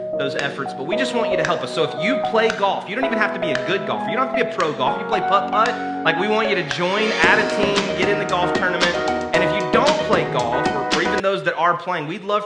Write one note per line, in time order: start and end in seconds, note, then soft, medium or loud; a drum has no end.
0.00 0.90 D#2 medium
0.00 0.90 A#2 medium
0.00 0.10 F#3 medium
0.00 0.90 F#3 medium
0.00 0.10 A#3 medium
0.00 0.10 D#4 medium
0.00 0.11 A#4 medium
0.00 0.26 D#5 medium
0.13 0.90 F#3 soft
0.13 0.92 A#3 soft
0.13 0.91 D#4 soft
0.13 0.92 A#4 medium
0.13 0.34 D#5 medium
0.39 finger snap loud
0.66 0.76 F#5 medium
0.91 2.98 D#2 medium
0.91 3.00 D#2 medium
0.91 3.00 B2 medium
0.91 2.98 F#3 medium
0.91 3.00 F#3 medium
0.91 2.98 B3 medium
0.91 2.99 D#4 medium
0.91 2.99 B4 medium
0.91 1.33 D#5 medium
0.91 1.13 D#5 medium
1.31 1.46 C#5 medium
1.31 1.69 D#5 medium
1.44 1.83 D#5 medium
1.44 finger snap loud
1.84 1.99 F#5 medium
1.97 2.37 D#5 loud
2.23 2.44 F#5 medium
2.50 finger snap loud
3.02 4.85 E2 medium
3.02 4.85 B2 medium
3.02 4.83 G#3 medium
3.02 4.85 G#3 medium
3.02 4.83 B3 medium
3.02 4.83 E4 medium
3.02 4.83 B4 medium
3.02 3.39 E5 medium
3.02 3.24 E5 loud
3.42 3.79 D#5 medium
3.42 3.48 D#5 medium
3.55 3.92 E5 medium
3.55 finger snap loud
3.95 4.09 G#5 loud
4.08 4.47 E5 medium
4.34 4.55 E5 medium
4.60 finger snap loud
4.86 7.21 F#2 medium
4.86 7.21 C#3 medium
4.86 6.93 F#3 medium
4.86 6.93 A#3 medium
4.86 7.21 A#3 medium
4.86 6.93 C#4 medium
4.86 6.94 A#4 medium
4.86 4.97 G#5 medium
5.13 5.34 F#5 loud
5.13 5.50 F#5 loud
5.53 5.65 F5 medium
5.53 5.90 F#5 medium
5.66 6.07 F#5 medium
5.66 finger snap loud
6.05 6.20 G#5 loud
6.18 6.58 F#5 loud
6.18 reverse cymbal medium
6.45 6.82 C#5 medium
6.71 finger snap loud
6.97 7.23 F#3 medium
6.97 7.24 A#3 soft
6.97 7.24 C#4 soft
6.97 7.22 A#4 medium
7.23 7.43 D#2 loud
7.23 7.79 D#4 medium
7.23 7.44 F#4 medium
7.23 7.79 F#4 medium
7.23 7.79 A#4 medium
7.23 7.37 A#4 medium
7.23 7.44 D#5 loud
7.23 7.35 D#5 medium
7.23 kick loud
7.23 closed hi-hat medium
7.23 crash loud
7.23 downlifter medium
7.37 muted clean electric guitar stroke medium
7.50 7.63 F#4 medium
7.50 7.63 A#4 medium
7.50 7.62 D#5 medium
7.50 closed hi-hat medium
7.63 7.73 D#3 loud
7.63 7.75 F#4 medium
7.63 7.76 A#4 medium
7.63 8.00 C#5 medium
7.63 7.76 D#5 medium
7.63 kick loud
7.76 snare loud
7.76 clap loud
7.76 closed hi-hat loud
7.89 7.99 D#2 loud
7.89 8.01 F#4 medium
7.89 8.02 A#4 medium
7.89 8.03 D#5 medium
8.02 8.22 D#3 loud
8.02 8.30 D#4 medium
8.02 8.19 F#4 medium
8.02 8.30 F#4 medium
8.02 8.30 A#4 medium
8.02 8.16 A#4 medium
8.02 8.14 D#5 medium
8.02 kick loud
8.02 closed hi-hat medium
8.15 muted clean electric guitar stroke soft
8.28 8.48 D#2 loud
8.28 muted clean electric guitar stroke soft
8.28 closed hi-hat medium
8.42 8.51 D#4 medium
8.42 8.51 F#4 medium
8.42 8.51 A#4 medium
8.42 muted clean electric guitar stroke medium
8.55 8.83 D#4 medium
8.55 8.76 F#4 loud
8.55 8.83 F#4 medium
8.55 8.83 A#4 medium
8.55 8.68 A#4 medium
8.55 8.76 D#5 medium
8.55 8.67 D#5 loud
8.55 kick loud
8.55 closed hi-hat medium
8.68 muted clean electric guitar stroke medium
8.81 9.01 D#2 loud
8.81 muted clean electric guitar stroke soft
8.81 snare medium
8.81 clap loud
8.81 closed hi-hat medium
8.94 9.22 D#4 medium
8.94 9.22 F#4 medium
8.94 9.06 F#4 medium
8.94 9.07 A#4 medium
8.94 9.23 A#4 medium
8.94 9.08 D#5 medium
8.94 closed hi-hat medium
9.07 9.27 E2 loud
9.07 9.24 F#4 medium
9.07 9.21 A#4 medium
9.07 9.19 D#5 medium
9.07 9.18 F#5 medium
9.07 closed hi-hat medium
9.20 muted clean electric guitar stroke medium
9.20 closed hi-hat medium
9.33 9.54 D#2 loud
9.33 9.89 D#4 medium
9.33 9.55 F#4 medium
9.33 9.90 F#4 medium
9.33 9.90 B4 medium
9.33 9.47 B4 medium
9.33 9.55 D#5 loud
9.33 9.46 D#5 loud
9.33 closed hi-hat medium
9.47 muted clean electric guitar stroke soft
9.60 9.74 F#4 medium
9.60 9.73 B4 medium
9.60 9.72 D#5 medium
9.60 closed hi-hat medium
9.73 9.83 D#3 loud
9.73 9.85 F#4 medium
9.73 9.86 B4 medium
9.73 9.86 D#5 medium
9.73 10.11 D#5 medium
9.73 kick loud
9.86 muted clean electric guitar stroke soft
9.86 snare loud
9.86 clap loud
9.86 closed hi-hat loud
9.99 10.14 D#2 loud
9.99 10.11 F#4 medium
9.99 10.12 B4 medium
9.99 10.13 D#5 medium
10.12 10.41 D#3 loud
10.12 10.41 D#4 medium
10.12 10.29 F#4 medium
10.12 10.41 F#4 medium
10.12 10.41 G#4 medium
10.12 10.26 B4 medium
10.12 10.25 D#5 medium
10.12 kick loud
10.12 closed hi-hat medium
10.26 muted clean electric guitar stroke soft
10.39 10.59 D#2 loud
10.39 muted clean electric guitar stroke soft
10.39 closed hi-hat medium
10.52 10.62 D#4 medium
10.52 10.62 F#4 medium
10.52 10.62 B4 medium
10.52 muted clean electric guitar stroke medium
10.65 10.93 D#4 medium
10.65 10.86 F#4 medium
10.65 10.93 F#4 medium
10.65 10.79 B4 medium
10.65 10.94 B4 medium
10.65 10.77 D#5 loud
10.65 10.87 F#5 medium
10.65 kick loud
10.65 closed hi-hat medium
10.78 muted clean electric guitar stroke soft
10.91 muted clean electric guitar stroke soft
10.91 snare medium
10.91 clap loud
10.91 closed hi-hat medium
11.05 11.15 D#2 medium
11.05 11.20 D#4 medium
11.05 11.20 F#4 medium
11.05 11.20 B4 loud
11.05 muted clean electric guitar stroke soft
11.05 closed hi-hat medium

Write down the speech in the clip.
those efforts. But we just want you to help us. So if you play golf, you don't even have to be a good golfer. You don't have to be a pro golfer. You play putt putt. Like we want you to join, add a team, get in the golf tournament. And if you don't play golf, or, or even those that are playing, we'd love